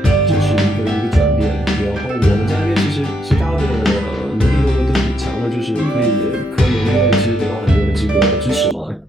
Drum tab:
CC |----------------|----------------|----------------|x---------------|
HH |----p-------p---|----p-------p---|----p-----------|----p-------p---|
SD |o-ooo-o-o-o-o-o-|o-o-o-o-o-ooo-o-|o-o-o-o---------|o-o-o-o-o-o-o-o-|
BD |o-------o-------|o-------o-------|o---------------|o-------o-------|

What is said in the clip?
这是一个、一个转变，然后我们在那边其实其他的呃能力都都挺强的，就是可以科研，因为其实得到很多的这个支持嘛，